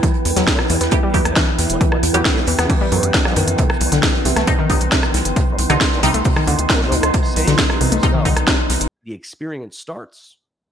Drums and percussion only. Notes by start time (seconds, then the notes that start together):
0.03 kick, closed hi-hat
0.14 closed hi-hat
0.25 closed hi-hat, open hi-hat
0.36 snare, closed hi-hat
0.47 kick, snare, closed hi-hat
0.59 cross-stick, snare
0.70 closed hi-hat, open hi-hat
0.81 snare, closed hi-hat
0.91 kick, closed hi-hat
1.14 kick, closed hi-hat, open hi-hat
1.25 cross-stick, closed hi-hat
1.36 kick, snare, closed hi-hat
1.59 snare, closed hi-hat, open hi-hat
1.70 closed hi-hat
1.81 kick, closed hi-hat
1.92 cross-stick
2.03 closed hi-hat, open hi-hat
2.14 closed hi-hat
2.25 kick, snare, closed hi-hat
2.37 snare
2.47 closed hi-hat, open hi-hat
2.59 cross-stick, snare, closed hi-hat
2.69 kick, closed hi-hat, open hi-hat
2.92 closed hi-hat, open hi-hat
3.03 closed hi-hat
3.14 kick, snare, closed hi-hat
3.25 cross-stick, snare
3.36 closed hi-hat, open hi-hat
3.48 closed hi-hat
3.58 kick, closed hi-hat
3.70 cross-stick, closed hi-hat
3.80 closed hi-hat, open hi-hat
3.92 snare, closed hi-hat
4.03 kick, snare, closed hi-hat
4.14 snare
4.25 closed hi-hat, open hi-hat
4.36 cross-stick, snare, closed hi-hat
4.47 kick, closed hi-hat
4.70 kick, closed hi-hat, open hi-hat
4.81 closed hi-hat
4.92 kick, snare, closed hi-hat
5.03 cross-stick
5.14 snare, closed hi-hat, open hi-hat
5.25 closed hi-hat
5.36 kick, closed hi-hat
5.59 closed hi-hat, open hi-hat
5.70 cross-stick, closed hi-hat
5.81 kick, snare, closed hi-hat
5.92 snare
6.03 closed hi-hat, open hi-hat
6.14 closed hi-hat
6.24 kick, closed hi-hat, open hi-hat
6.36 cross-stick
6.47 closed hi-hat, open hi-hat
6.59 closed hi-hat
6.70 kick, snare, closed hi-hat
6.81 snare
6.92 closed hi-hat, open hi-hat
7.03 cross-stick, closed hi-hat
7.14 kick, closed hi-hat
7.25 closed hi-hat
7.36 closed hi-hat, open hi-hat
7.47 snare, closed hi-hat
7.58 kick, snare, closed hi-hat
7.69 cross-stick, snare
7.81 open hi-hat
7.92 closed hi-hat
8.03 kick, closed hi-hat
8.25 kick, closed hi-hat, open hi-hat
8.37 cross-stick, closed hi-hat
8.47 kick, snare, closed hi-hat
8.70 snare, closed hi-hat, open hi-hat
8.81 closed hi-hat